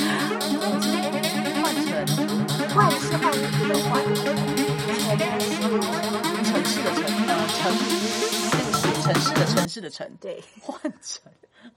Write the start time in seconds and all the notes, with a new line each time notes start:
Already playing: G#3 F#4
0.08 D#4, tambourine
0.19 D#4, tambourine
0.30 A#4
0.40 D#4, tambourine
0.50 D#4, tambourine
0.61 G#4, tambourine
0.72 D#4
0.82 D#4, tambourine
0.92 F#4, tambourine
1.03 D#4, tambourine
1.12 D#4, tambourine
1.23 F4, tambourine
1.34 D#4, tambourine
1.44 D#4, tambourine
1.54 D#4, tambourine
1.65 D#4, tambourine
1.76 D#4, tambourine
1.86 D#4 G#4, tambourine
1.97 D#3
2.07 D#3, tambourine
2.17 D#4, tambourine
2.28 D#3, tambourine
2.38 D#3
2.48 D#3, tambourine
2.59 D#4, tambourine
2.69 D#3, tambourine
2.80 D#3, tambourine
2.90 D#4, tambourine
3.00 D#3, tambourine
3.11 D#3, tambourine
3.22 D4, tambourine
3.32 D#3 A#3, tambourine
3.42 D#3, tambourine
3.52 D#3, tambourine
3.63 D#4
3.74 D#3 G#3, tambourine
3.84 D#3 G#3, tambourine
3.95 D4, tambourine
4.05 D#3
4.15 D#3, tambourine
4.26 D4 D#4, tambourine
4.36 D#3, tambourine
4.47 D#3, tambourine
4.57 D4, tambourine
4.67 D#3, tambourine
4.78 D#3, tambourine
4.88 A#3, tambourine
4.99 D#3, tambourine
5.09 D#3
5.19 F4, tambourine, riser
5.30 A#3
5.40 A#3, tambourine
5.51 F4, tambourine
5.61 A#3, tambourine
5.72 A#3
5.82 A#3, tambourine
5.92 F4, tambourine
6.03 A#3, tambourine
6.13 A#3, tambourine
6.24 F4, tambourine
6.34 A#3, tambourine
6.44 A#3, tambourine
6.55 D#4, tambourine
6.65 A#3, tambourine
6.76 A#3, tambourine
6.86 A#3, tambourine
6.97 A#3 F4, tambourine
7.07 A#3, tambourine
7.17 A#3, tambourine
7.28 D#4, tambourine
7.38 A#3, tambourine
7.49 A#3, tambourine
7.59 F4, tambourine
7.69 A#3, tambourine
7.79 A#3, tambourine
7.90 F#4, tambourine
8.01 A#3, tambourine
8.11 A#3, tambourine
8.21 A#4, tambourine
8.32 A#3, tambourine
8.42 A#3, tambourine
8.53 D#3 A#3 D#4 A#4, snare, closed hi-hat, tambourine, riser, high woodblock
8.63 D#3, closed hi-hat
8.74 D3 D#3, open hi-hat, tambourine, high woodblock
8.84 D#3 D#4, snare, closed hi-hat, tambourine
8.94 D#3 D#4, closed hi-hat, tambourine
9.05 D#3, closed hi-hat, high woodblock
9.15 D#3, snare, open hi-hat, tambourine
9.26 D#4, closed hi-hat, tambourine, high woodblock
9.36 D#3, snare, closed hi-hat, tambourine
9.47 D#3 A#3, closed hi-hat, tambourine
9.57 F3 D#4, open hi-hat, tambourine, high woodblock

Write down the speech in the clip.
总之，换成换是换衣服的换，城呢是城市的城，呃，城那个写城市的城市的城，对，换成